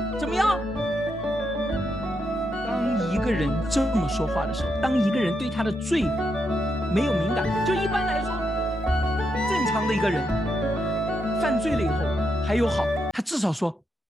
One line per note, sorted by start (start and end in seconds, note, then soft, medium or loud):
0.00 0.73 A1 medium
0.00 0.30 A3 medium
0.00 1.78 B3 medium
0.00 0.12 E4 medium
0.00 0.24 E4 medium
0.00 0.97 F#4 medium
0.00 1.01 D5 soft
0.00 0.14 E6 medium
0.12 0.45 E4 medium
0.12 0.23 B4 medium
0.12 0.27 B5 medium
0.25 0.43 A3 medium
0.25 0.48 A4 medium
0.25 0.29 B4 medium
0.25 0.54 A5 medium
0.30 0.61 A3 medium
0.44 0.59 C#4 medium
0.44 0.76 E4 medium
0.44 0.62 C#5 medium
0.61 0.93 A3 medium
0.75 1.70 A1 medium
0.75 1.06 D4 medium
0.75 1.08 E4 medium
0.75 1.11 D5 loud
0.75 1.06 D6 medium
1.06 1.22 E4 medium
1.06 1.40 E4 soft
1.06 1.24 E5 loud
1.18 1.27 C#6 medium
1.23 1.57 A3 medium
1.23 1.40 D4 medium
1.23 1.41 D5 loud
1.23 1.56 D6 medium
1.40 1.55 C#4 medium
1.40 3.32 E4 medium
1.40 1.56 C#5 medium
1.55 3.14 A3 medium
1.55 1.69 D4 medium
1.55 1.73 D5 medium
1.55 1.71 D6 medium
1.69 3.13 G1 medium
1.69 2.03 G3 medium
1.69 2.01 E4 medium
1.69 2.07 E5 loud
1.69 1.78 F#6 medium
1.77 2.17 E6 medium
1.88 2.19 D4 soft
2.03 2.36 G3 soft
2.03 2.18 F#4 medium
2.03 2.21 F#5 medium
2.19 2.51 D4 medium
2.19 2.50 E4 medium
2.19 2.54 E5 loud
2.19 2.50 E6 medium
2.37 2.66 G3 soft
2.51 2.84 D4 soft
2.51 2.68 F#4 medium
2.51 2.67 F#5 medium
2.51 2.68 F#6 medium
2.67 2.98 G3 medium
2.67 2.84 E4 medium
2.67 3.01 E5 loud
2.67 2.73 F#6 medium
2.72 3.16 E6 medium
2.85 3.00 C#4 medium
2.85 4.92 D4 medium
2.99 3.21 G3 medium
2.99 3.15 B3 medium
2.99 3.18 B4 medium
3.15 4.56 A1 medium
3.15 3.47 A3 medium
3.15 3.31 A3 medium
3.15 3.33 A4 medium
3.15 3.33 A5 medium
3.32 3.49 C#4 medium
3.32 3.64 E4 medium
3.32 3.48 C#5 medium
3.32 3.49 C#6 medium
3.47 3.81 A3 medium
3.47 3.61 E4 medium
3.47 3.63 E5 medium
3.47 3.63 E6 medium
3.62 3.95 E4 medium
3.62 3.96 E4 medium
3.62 3.99 E5 loud
3.62 3.68 F#6 medium
3.67 4.08 E6 medium
3.82 4.11 A3 medium
3.95 4.29 E4 medium
3.95 4.10 F#4 medium
3.95 4.14 F#5 medium
4.11 4.44 A3 medium
4.11 4.27 E4 medium
4.11 4.29 E5 loud
4.11 4.27 E6 medium
4.27 4.44 C#4 medium
4.27 6.17 E4 medium
4.27 4.43 C#5 medium
4.27 4.45 C#6 medium
4.42 4.76 A3 soft
4.42 4.58 E4 medium
4.42 4.56 E5 medium
4.42 4.60 E6 medium
4.56 5.99 D2 medium
4.56 6.00 D3 medium
4.56 5.67 D4 medium
4.56 5.66 D5 loud
4.56 5.71 D6 medium
4.77 5.07 A3 soft
4.93 5.38 D4 medium
5.08 5.54 A3 medium
5.24 5.69 A4 medium
5.38 5.84 D4 soft
5.54 6.48 A3 medium
5.70 7.61 A4 medium
5.85 6.16 D4 medium
6.00 7.41 D2 medium
6.00 6.96 D3 medium
6.00 6.17 E4 medium
6.00 6.19 E5 loud
6.00 6.18 E6 medium
6.16 6.32 D4 soft
6.16 6.33 E4 soft
6.16 6.34 F#4 medium
6.16 6.47 F#4 medium
6.16 6.33 F#5 medium
6.16 6.33 F#6 medium
6.33 6.65 D4 medium
6.33 6.66 E4 medium
6.33 6.66 F#4 medium
6.33 6.48 D5 medium
6.33 6.48 D6 medium
6.48 7.44 A3 medium
6.48 6.80 E4 medium
6.48 6.80 E5 loud
6.48 6.79 E6 medium
6.66 6.80 D4 medium
6.66 6.81 E4 soft
6.66 6.81 F#4 medium
6.80 7.12 D4 soft
6.80 7.12 E4 soft
6.80 6.97 E4 medium
6.80 7.13 F#4 medium
6.80 6.95 E5 medium
6.80 6.98 E6 medium
6.96 7.50 D3 medium
6.96 7.30 D4 medium
6.96 7.30 D5 loud
6.96 7.30 D6 medium
7.12 7.27 D4 medium
7.12 7.28 E4 soft
7.12 7.29 F#4 medium
7.28 7.68 D4 soft
7.28 7.61 E4 soft
7.28 9.04 F#4 medium
7.28 7.44 F#4 medium
7.28 7.45 F#5 medium
7.28 7.46 F#6 medium
7.44 8.84 A1 loud
7.44 8.40 A3 medium
7.44 7.54 A4 medium
7.44 7.78 A5 loud
7.44 7.50 B6 medium
7.49 7.75 A6 medium
7.55 7.66 A4 medium
7.61 7.76 E4 medium
7.61 7.77 A4 soft
7.61 7.77 C#5 soft
7.67 7.76 A4 loud
7.75 8.08 E4 medium
7.75 7.91 G4 medium
7.75 8.09 A4 soft
7.75 8.09 C#5 medium
7.75 7.92 G5 loud
7.75 7.92 G6 medium
7.91 8.92 E3 medium
7.91 8.22 F#4 medium
7.91 8.23 F#5 loud
7.91 8.24 F#6 medium
8.09 8.24 E4 medium
8.09 8.24 A4 soft
8.09 8.25 C#5 medium
8.23 8.37 E4 medium
8.23 8.54 E4 soft
8.23 8.55 A4 soft
8.23 8.56 C#5 medium
8.23 8.37 E5 medium
8.23 8.39 E6 medium
8.38 9.35 A3 medium
8.38 8.83 E4 medium
8.38 8.85 E5 loud
8.38 8.84 E6 medium
8.55 8.70 E4 medium
8.55 8.71 A4 medium
8.55 8.71 C#5 medium
8.71 9.03 E4 medium
8.71 10.45 A4 soft
8.71 8.93 C#5 medium
8.84 10.27 D2 loud
8.84 9.81 D3 medium
8.84 9.02 F#4 loud
8.84 9.01 F#5 loud
8.84 9.02 F#6 loud
9.02 9.19 D4 soft
9.02 9.19 E4 soft
9.02 9.18 F#4 medium
9.02 9.19 F#4 soft
9.02 9.21 F#5 loud
9.02 9.21 F#6 medium
9.19 9.50 D4 medium
9.19 9.51 E4 medium
9.19 9.51 F#4 medium
9.19 9.34 A4 medium
9.19 9.35 A5 loud
9.19 9.34 A6 medium
9.34 10.28 A3 medium
9.34 9.64 B4 medium
9.34 9.67 B5 loud
9.34 9.64 B6 loud
9.51 9.66 D4 medium
9.51 9.66 E4 soft
9.51 9.67 F#4 medium
9.65 9.98 D4 soft
9.65 9.98 E4 soft
9.65 9.98 F#4 medium
9.65 9.82 A4 medium
9.65 9.81 A5 loud
9.65 9.84 A6 medium
9.79 10.35 D3 medium
9.79 9.97 B4 medium
9.79 9.96 B5 loud
9.79 10.02 B6 loud
9.96 10.12 D4 medium
9.96 10.13 E4 medium
9.96 10.13 F#4 medium
9.96 10.14 A4 medium
9.96 10.12 A5 loud
9.96 10.18 A6 medium
10.12 10.52 D4 medium
10.12 10.44 E4 soft
10.12 10.28 F#4 medium
10.12 11.88 F#4 medium
10.12 10.27 F#5 loud
10.16 10.30 F#6 medium
10.28 11.69 A1 loud
10.28 11.22 A3 medium
10.28 10.45 E4 medium
10.28 10.45 E5 loud
10.28 10.45 E6 medium
10.44 10.62 D4 medium
10.44 10.59 E4 soft
10.44 10.60 A4 soft
10.44 10.61 C#5 medium
10.44 10.64 D5 medium
10.44 10.63 D6 medium
10.60 10.76 C#4 medium
10.60 10.90 E4 medium
10.60 10.92 A4 soft
10.60 10.95 C#5 medium
10.60 10.75 C#5 medium
10.60 10.78 C#6 medium
10.76 11.77 E3 medium
10.76 11.07 E4 medium
10.76 11.09 E5 loud
10.76 11.11 E6 medium
10.90 11.06 E4 soft
10.90 11.07 A4 soft
10.96 11.08 C#5 medium
11.07 11.39 E4 soft
11.07 11.23 F#4 medium
11.07 11.39 A4 soft
11.07 11.39 C#5 medium
11.07 11.22 F#5 medium
11.07 11.23 F#6 medium
11.21 12.18 A3 medium
11.21 11.57 E4 medium
11.21 11.58 E5 loud
11.21 11.57 E6 medium
11.39 11.54 E4 medium
11.39 11.54 A4 medium
11.39 11.55 C#5 medium
11.54 11.87 E4 medium
11.54 13.11 A4 soft
11.54 11.77 C#5 medium
11.70 13.11 D2 medium
11.70 12.65 D3 medium
11.70 11.88 E4 medium
11.70 11.84 E5 loud
11.70 11.87 E6 medium
11.85 12.02 D4 soft
11.85 12.02 E4 soft
11.85 12.03 F#4 soft
11.85 12.02 F#4 medium
11.85 11.97 F#5 medium
11.89 12.05 F#6 medium
11.99 12.34 D4 soft
11.99 12.34 E4 soft
11.99 12.03 C#5 medium
11.99 12.15 D5 medium
12.03 12.18 D4 medium
12.03 12.35 F#4 medium
12.03 12.20 D6 medium
12.15 13.11 A3 medium
12.15 12.33 E4 medium
12.15 12.42 E5 loud
12.15 12.51 E6 medium
12.34 12.49 D4 medium
12.34 12.49 E4 medium
12.34 12.49 E4 soft
12.34 12.50 F#4 medium
12.49 12.82 D4 medium
12.49 12.83 E4 soft
12.49 12.83 F#4 medium
12.64 13.11 D3 medium
12.64 12.95 D4 medium
12.64 12.98 D5 loud
12.64 12.92 D6 medium
12.83 12.97 D4 soft
12.83 12.98 E4 medium
12.83 12.98 F#4 medium
12.97 13.11 D4 soft
12.97 13.11 E4 medium
12.97 13.11 F#4 medium
12.97 13.11 F#5 loud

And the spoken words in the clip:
怎么样？当一个人这么说话的时候，当一个人对他的罪没有敏感，就一般来说，正常的一个人犯罪了以后还有好，他至少说